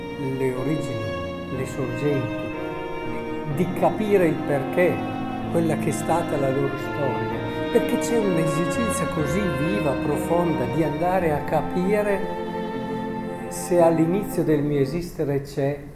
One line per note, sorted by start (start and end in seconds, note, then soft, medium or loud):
0.00 1.51 A#1 soft
0.00 1.51 C#3 medium
0.00 0.58 A#4 medium
0.08 0.87 A#3 soft
0.57 1.02 C#4 soft
0.57 1.03 F4 soft
0.57 1.47 C#5 medium
1.07 1.56 F2 soft
1.47 1.54 C#5 medium
1.53 3.49 A#1 soft
1.53 7.28 D#3 medium
1.53 2.50 D#4 medium
1.53 2.55 C5 medium
2.06 2.84 D#4 soft
2.52 3.04 F4 medium
2.52 3.00 F#4 soft
2.52 3.52 A#4 medium
2.52 3.00 C5 soft
3.02 3.53 A#2 soft
3.02 3.52 D#4 medium
3.51 5.39 A1 soft
3.51 3.98 C4 medium
3.51 4.51 F4 medium
3.99 5.43 C4 medium
3.99 4.77 D#4 soft
4.49 4.92 F4 soft
4.49 5.44 F#4 medium
4.49 4.93 C5 soft
4.97 5.72 A2 soft
5.41 7.28 A1 soft
5.41 5.91 A3 medium
5.41 6.83 F4 medium
5.90 6.37 C4 medium
5.90 6.66 D#4 soft
6.36 7.32 F4 medium
6.36 6.81 F4 soft
6.36 6.81 C5 soft
6.83 7.31 A2 soft
6.83 7.32 A4 medium
7.30 9.15 A#1 medium
7.30 9.15 C#3 medium
7.30 8.26 D#4 medium
7.30 8.23 A#4 medium
7.80 8.54 C#4 soft
8.22 9.20 C#4 medium
8.22 9.19 C#5 medium
8.27 8.69 F4 soft
8.27 8.69 C#5 soft
8.74 9.20 F2 soft
9.18 11.13 D#2 medium
9.18 11.13 F#3 medium
9.18 9.67 F4 medium
9.18 10.12 C5 medium
9.64 10.43 D#4 soft
9.64 11.19 D#4 medium
10.11 10.60 F#4 soft
10.11 11.17 A#4 medium
10.11 10.60 C5 soft
10.65 11.17 D#3 soft
11.15 13.22 F2 soft
11.15 14.97 F3 soft
11.15 12.12 C4 medium
11.15 14.30 A4 medium
11.71 12.54 C4 soft
12.21 13.28 A3 soft
12.21 12.70 F4 soft
12.21 12.70 C5 soft
12.74 13.58 C3 soft
13.27 14.34 C4 medium
13.27 14.11 C4 soft
13.79 14.63 C3 soft
14.31 14.97 A#3 soft
14.31 14.80 F4 soft
14.31 14.80 C5 soft
14.84 14.97 C4 soft